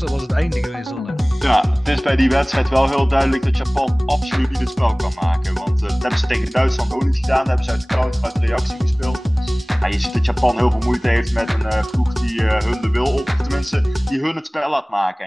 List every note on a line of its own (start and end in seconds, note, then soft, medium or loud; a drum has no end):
0.07 0.19 B1 loud
0.07 0.12 B3 medium
0.07 cross-stick medium
0.07 open hi-hat medium
0.07 shaker medium
0.19 0.23 F#4 medium
0.19 closed hi-hat medium
0.19 shaker soft
0.30 kick loud
0.30 closed hi-hat medium
0.30 shaker soft
0.41 0.51 B1 medium
0.41 0.46 B3 medium
0.41 closed hi-hat medium
0.52 0.64 B1 loud
0.52 0.57 B4 medium
0.52 open hi-hat loud
0.52 shaker medium
0.64 0.68 B4 medium
0.64 cross-stick medium
0.64 closed hi-hat medium
0.64 shaker soft
0.74 0.79 B3 medium
0.86 0.91 C#4 medium
0.97 high tom medium
1.09 1.13 B4 medium
1.09 mid tom medium
1.19 1.24 B3 medium
1.19 kick loud
1.19 closed hi-hat medium
1.19 crash loud
1.19 shaker soft
1.31 1.41 B1 medium
1.31 1.35 F#4 medium
1.31 closed hi-hat medium
1.41 1.53 B1 loud
1.41 cross-stick medium
1.41 open hi-hat loud
1.41 shaker medium
1.53 1.58 B3 medium
1.53 closed hi-hat medium
1.53 shaker soft
1.64 1.69 F#4 medium
1.64 kick loud
1.64 closed hi-hat medium
1.64 shaker soft
1.76 1.86 B1 medium
1.76 closed hi-hat medium
1.86 1.98 B1 loud
1.86 1.91 B3 medium
1.86 open hi-hat medium
1.86 shaker medium
1.98 2.03 F#4 medium
1.98 cross-stick medium
1.98 closed hi-hat medium
1.98 shaker soft
2.09 kick loud
2.09 closed hi-hat medium
2.09 shaker soft
2.20 2.30 B1 medium
2.20 2.25 B3 medium
2.20 closed hi-hat medium
2.31 2.43 B1 loud
2.31 2.36 F#4 medium
2.31 open hi-hat loud
2.31 shaker medium
2.43 closed hi-hat medium
2.43 shaker soft
2.53 2.58 B3 medium
2.53 kick loud
2.53 clap loud
2.53 closed hi-hat medium
2.53 shaker soft
2.65 2.75 B1 medium
2.65 2.70 F#4 medium
2.65 cross-stick medium
2.65 closed hi-hat medium
2.76 2.87 B1 loud
2.76 open hi-hat medium
2.76 shaker medium
2.88 2.92 B3 medium
2.88 closed hi-hat medium
2.88 shaker soft
2.93 closed hi-hat medium
2.98 3.03 F#4 medium
2.98 kick loud
2.98 closed hi-hat medium
2.98 shaker soft
3.10 3.20 B1 medium
3.10 closed hi-hat medium
3.20 3.32 B1 loud
3.20 3.26 B3 medium
3.20 cross-stick medium
3.20 open hi-hat loud
3.20 shaker medium
3.32 3.37 F#4 medium
3.32 closed hi-hat medium
3.32 shaker soft
3.43 kick loud
3.43 closed hi-hat medium
3.43 shaker soft
3.55 3.65 B1 medium
3.55 3.59 B3 medium
3.55 closed hi-hat medium
3.65 3.77 B1 loud
3.65 3.70 F#4 medium
3.65 open hi-hat medium
3.65 shaker medium
3.77 cross-stick medium
3.77 closed hi-hat medium
3.77 shaker soft
3.88 3.93 B3 medium
3.88 kick loud
3.88 closed hi-hat medium
3.88 shaker soft
4.00 4.10 B1 medium
4.00 4.04 F#4 medium
4.00 closed hi-hat medium
4.10 4.22 B1 loud
4.10 open hi-hat loud
4.10 shaker medium
4.22 4.26 B3 medium
4.22 closed hi-hat medium
4.22 shaker soft
4.33 4.37 F#4 medium
4.33 kick loud
4.33 clap loud
4.33 closed hi-hat medium
4.33 shaker soft
4.44 4.54 B1 medium
4.44 cross-stick medium
4.44 closed hi-hat medium
4.55 4.67 B1 loud
4.55 4.60 B3 medium
4.55 open hi-hat loud
4.55 shaker medium
4.67 4.71 F#4 medium
4.67 closed hi-hat medium
4.67 shaker soft
4.72 closed hi-hat medium
4.77 kick loud
4.77 closed hi-hat medium
4.77 shaker soft
4.89 4.99 B1 medium
4.89 4.94 B3 medium
4.89 closed hi-hat medium
5.00 5.11 B1 medium
5.00 5.05 F#4 medium
5.00 cross-stick loud
5.00 open hi-hat loud
5.00 shaker medium
5.12 closed hi-hat medium
5.12 shaker soft
5.22 5.27 B3 medium
5.22 kick loud
5.22 closed hi-hat medium
5.22 shaker soft
5.34 5.44 B1 medium
5.34 5.38 F#4 medium
5.34 closed hi-hat medium
5.45 5.56 B1 loud
5.45 open hi-hat loud
5.45 shaker medium
5.56 5.61 B3 medium
5.56 cross-stick loud
5.56 closed hi-hat medium
5.56 shaker soft
5.67 5.72 F#4 medium
5.67 kick loud
5.67 closed hi-hat medium
5.67 shaker soft
5.79 5.89 B1 medium
5.79 closed hi-hat medium
5.89 6.01 B1 loud
5.89 5.94 B3 medium
5.89 open hi-hat loud
5.89 shaker medium
6.01 6.06 F#4 medium
6.01 closed hi-hat medium
6.01 shaker soft
6.12 kick loud
6.12 clap loud
6.12 closed hi-hat medium
6.12 shaker soft
6.24 6.34 B1 medium
6.24 6.28 B3 medium
6.24 cross-stick medium
6.24 closed hi-hat medium
6.34 6.46 B1 loud
6.34 6.39 F#4 medium
6.34 open hi-hat medium
6.34 shaker medium
6.46 closed hi-hat medium
6.46 shaker soft
6.51 closed hi-hat medium
6.57 6.61 B3 medium
6.57 kick loud
6.57 closed hi-hat medium
6.57 shaker soft
6.68 6.78 B1 medium
6.68 6.73 F#4 medium
6.68 closed hi-hat medium
6.79 6.90 B1 loud
6.79 cross-stick loud
6.79 open hi-hat loud
6.79 shaker medium
6.91 6.95 B3 medium
6.91 closed hi-hat medium
6.91 shaker soft
7.01 7.06 F#4 medium
7.01 kick loud
7.01 closed hi-hat medium
7.01 shaker soft
7.13 7.23 B1 medium
7.13 closed hi-hat medium
7.24 7.35 B1 loud
7.24 7.29 B3 medium
7.24 open hi-hat medium
7.24 shaker medium
7.36 7.40 F#4 medium
7.36 cross-stick loud
7.36 closed hi-hat medium
7.36 shaker soft
7.46 kick loud
7.46 closed hi-hat medium
7.46 shaker soft
7.58 7.68 B1 medium
7.58 7.62 B3 medium
7.58 closed hi-hat medium
7.68 7.80 B1 loud
7.68 7.71 B3 medium
7.68 open hi-hat loud
7.68 shaker medium
7.80 closed hi-hat medium
7.80 shaker soft
7.91 7.98 A3 medium
7.91 kick loud
7.91 clap loud
7.91 closed hi-hat medium
7.91 shaker soft
8.03 8.13 B1 medium
8.03 8.09 B4 medium
8.03 cross-stick medium
8.03 closed hi-hat medium
8.13 8.25 B1 loud
8.13 open hi-hat medium
8.13 shaker medium
8.25 8.29 B3 medium
8.25 closed hi-hat soft
8.25 shaker soft
8.30 closed hi-hat medium
8.36 8.40 B3 medium
8.36 kick loud
8.36 closed hi-hat medium
8.36 ride medium
8.36 shaker soft
8.47 8.57 B1 medium
8.47 8.52 F#4 medium
8.47 closed hi-hat medium
8.58 8.70 B1 loud
8.58 cross-stick loud
8.58 open hi-hat loud
8.58 ride medium
8.58 shaker medium
8.70 8.74 B3 medium
8.70 closed hi-hat medium
8.70 shaker soft
8.80 8.85 F#4 medium
8.80 kick loud
8.80 closed hi-hat medium
8.80 ride medium
8.80 shaker soft
8.92 9.02 B1 medium
8.92 closed hi-hat medium
9.03 9.14 B1 loud
9.03 9.08 B3 medium
9.03 open hi-hat medium
9.03 ride medium
9.03 shaker medium
9.15 9.19 F#4 medium
9.15 cross-stick loud
9.15 closed hi-hat medium
9.15 shaker soft
9.25 kick loud
9.25 closed hi-hat medium
9.25 ride medium
9.25 shaker soft
9.37 9.47 B1 medium
9.37 9.41 B3 medium
9.37 closed hi-hat medium
9.48 9.59 B1 medium
9.48 9.52 F#4 medium
9.48 open hi-hat loud
9.48 ride medium
9.48 shaker medium
9.59 closed hi-hat soft
9.59 shaker soft
9.70 9.75 B3 medium
9.70 kick loud
9.70 clap loud
9.70 closed hi-hat medium
9.70 ride medium
9.70 shaker soft
9.82 9.92 B1 medium
9.82 9.86 F#4 medium
9.82 cross-stick medium
9.82 closed hi-hat soft
9.92 10.04 B1 loud
9.92 open hi-hat medium
9.92 ride medium
9.92 shaker medium
10.04 10.08 B3 medium
10.04 closed hi-hat soft
10.04 shaker soft
10.10 closed hi-hat medium
10.15 10.20 F#4 medium
10.15 kick loud
10.15 closed hi-hat medium
10.15 ride medium
10.15 shaker soft
10.27 10.37 B1 medium
10.27 closed hi-hat medium
10.37 10.49 B1 loud
10.37 10.42 B3 medium
10.37 cross-stick medium
10.37 open hi-hat loud
10.37 ride medium
10.37 shaker medium
10.49 10.53 F#4 medium
10.49 closed hi-hat medium
10.49 shaker soft
10.60 kick loud
10.60 closed hi-hat medium
10.60 ride medium
10.60 shaker soft
10.71 10.81 B1 medium
10.71 10.76 B3 medium
10.71 closed hi-hat medium
10.82 10.94 B1 loud
10.82 10.87 F#4 medium
10.82 open hi-hat medium
10.82 ride medium
10.82 shaker medium
10.94 cross-stick loud
10.94 closed hi-hat medium
10.94 shaker soft
11.04 11.09 B3 medium
11.04 kick loud
11.04 closed hi-hat medium
11.04 ride medium
11.04 shaker soft
11.16 11.26 B1 medium
11.16 11.20 F#4 medium
11.16 closed hi-hat medium
11.27 11.38 B1 loud
11.27 open hi-hat loud
11.27 ride medium
11.27 shaker medium
11.38 11.43 B3 medium
11.38 closed hi-hat medium
11.38 shaker soft
11.49 11.54 F#4 medium
11.49 kick loud
11.49 clap loud
11.49 closed hi-hat medium
11.49 ride medium
11.49 shaker soft
11.61 11.71 B1 medium
11.61 cross-stick medium
11.61 closed hi-hat medium
11.71 11.83 B1 loud
11.71 11.76 B3 medium
11.71 open hi-hat medium
11.71 ride medium
11.71 shaker medium
11.83 11.88 F#4 medium
11.83 closed hi-hat soft
11.83 shaker soft
11.89 closed hi-hat medium
11.94 kick loud
11.94 closed hi-hat medium
11.94 ride medium
11.94 shaker soft
12.06 12.16 B1 medium
12.06 12.10 B3 medium
12.06 closed hi-hat medium
12.16 12.28 B1 loud
12.16 12.21 F#4 medium
12.16 cross-stick medium
12.16 open hi-hat loud
12.16 ride medium
12.16 shaker medium
12.28 closed hi-hat medium
12.28 shaker soft
12.38 12.43 B3 medium
12.38 kick loud
12.38 closed hi-hat medium
12.38 ride medium
12.38 shaker soft
12.50 12.60 B1 medium
12.50 12.55 F#4 medium
12.50 closed hi-hat medium
12.61 12.73 B1 loud
12.61 open hi-hat medium
12.61 ride medium
12.61 shaker medium
12.73 12.77 B3 medium
12.73 cross-stick medium
12.73 closed hi-hat medium
12.73 shaker soft
12.83 12.88 F#4 medium
12.83 kick loud
12.83 closed hi-hat medium
12.83 ride medium
12.83 shaker soft
12.95 13.05 B1 medium
12.95 closed hi-hat medium
13.06 13.17 B1 loud
13.06 13.11 B3 medium
13.06 open hi-hat loud
13.06 ride medium
13.06 shaker medium
13.18 13.22 F#4 medium
13.18 closed hi-hat soft
13.18 shaker soft
13.28 kick loud
13.28 clap loud
13.28 closed hi-hat medium
13.28 ride medium
13.28 shaker soft
13.40 13.50 B1 medium
13.40 13.44 B3 medium
13.40 cross-stick medium
13.40 closed hi-hat medium
13.50 13.62 B1 loud
13.50 13.55 F#4 medium
13.50 open hi-hat medium
13.50 ride medium
13.50 shaker medium
13.62 closed hi-hat soft
13.62 shaker soft
13.68 closed hi-hat medium
13.73 13.78 B3 medium
13.73 kick loud
13.73 closed hi-hat medium
13.73 ride medium
13.73 shaker soft
13.85 13.95 B1 medium
13.85 13.89 F#4 medium
13.85 closed hi-hat medium
13.95 14.07 B1 loud
13.95 cross-stick medium
13.95 open hi-hat loud
13.95 ride medium
13.95 shaker medium
14.07 14.11 B3 medium
14.07 closed hi-hat medium
14.07 shaker soft